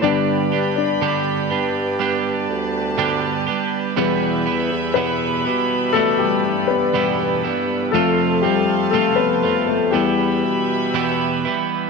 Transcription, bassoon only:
X:1
M:4/4
L:1/16
Q:1/4=60
K:Ephr
V:1 name="Bassoon" clef=bass
G,,4- G,, z G,,4 D,,4 z2 | E,,3 E,,3 B,,4 G,,6 | F,,4- F,, z F,,2 E,,2 B,,4 z2 |]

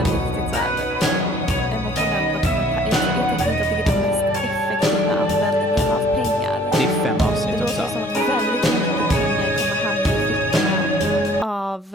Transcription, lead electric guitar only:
X:1
M:4/4
L:1/8
Q:1/4=63
K:Bmix
V:1 name="Lead electric guitar"
z B c c d e f d | =d c d4- d z | z B2 c2 c3 |]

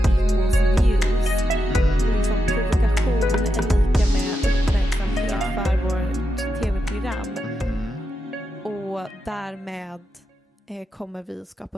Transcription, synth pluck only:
X:1
M:4/4
L:1/8
Q:1/4=123
K:Ebdor
V:1 name="Synth pluck"
z2 d3 ^d =e =B | z2 d3 =B z2 | z2 d3 e f c | z2 d3 c d c |
z2 d3 e f c | z2 d3 c z2 |]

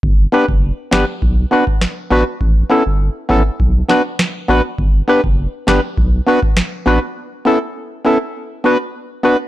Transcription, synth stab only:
X:1
M:4/4
L:1/8
Q:1/4=101
K:Bm
V:1 name="Synth stab"
z [B,DGB] z [B,DGB] z [B,DFB] z [B,DFB] | z [B,CEA] z [B,CEA] z [B,DFB] z [B,DFB] | z [B,DGB] z [B,DGB] z [B,DFB] z [B,DFB] | z [B,CEA] z [B,CEA] z [B,DFB] z [B,DFB] |]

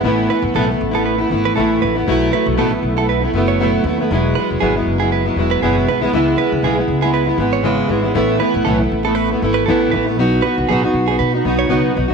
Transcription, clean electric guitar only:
X:1
M:4/4
L:1/16
Q:"Swing 16ths" 1/4=118
K:Alyd
V:1 name="Clean electric guitar"
z2 B z A z2 A B z2 B A z B z | z2 B z A z2 A B z2 c2 z3 | z2 B z G z2 G B z2 B G z B z | z2 B z G z2 G B z2 c2 z3 |
z2 B z A z2 A B z2 B A z B z | z2 B z G z2 G B z2 c2 z3 |]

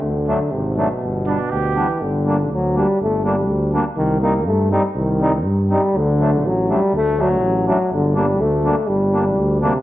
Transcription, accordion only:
X:1
M:2/4
L:1/8
Q:1/4=122
K:G
V:1 name="Accordion"
z [F,A,D] z [F,A,D] | z [G,B,D] z [G,B,D] | [K:Gm] z [G,B,D] z [G,B,D] | z [G,B,D] z [G,B,D] |
z [G,CE] z [G,CE] | z [G,CE] z [G,CE] | z [^F,A,D] z [F,A,D] | z [^F,A,D] z [F,A,D] |
z [G,B,D] z [G,B,D] | z [G,B,D] z [G,B,D] |]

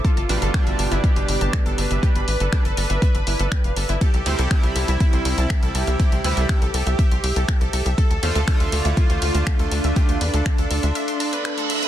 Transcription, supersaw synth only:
X:1
M:4/4
L:1/8
Q:1/4=121
K:C
V:1 name="Supersaw synth"
F4 G3 B- | B8 | G4 E3 G- | G8 |
A4 F3 D- | D8 |]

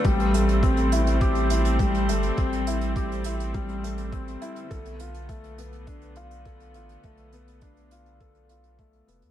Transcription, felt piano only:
X:1
M:4/4
L:1/8
Q:1/4=103
K:Am
V:1 name="Felt piano"
G, A, C E G E G, A, | C E G E G, A, C E | A F A, B, D F A F | A, B, D F A F A, B, |]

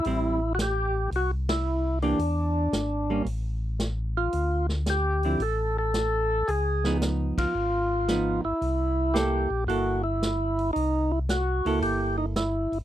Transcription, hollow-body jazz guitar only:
X:1
M:4/4
L:1/8
Q:"Swing" 1/4=112
K:Cmix
V:1 name="Hollow-body jazz guitar"
[G,CE] z6 [E,B,DG] | z3 [G,B,_D] z4 | z3 [D,F,CE] z4 | z [F,_C_E]3 z2 [F,CE] z |
z2 [B,EA] z [B,EA] z3 | z3 [B,EA]3 z2 |]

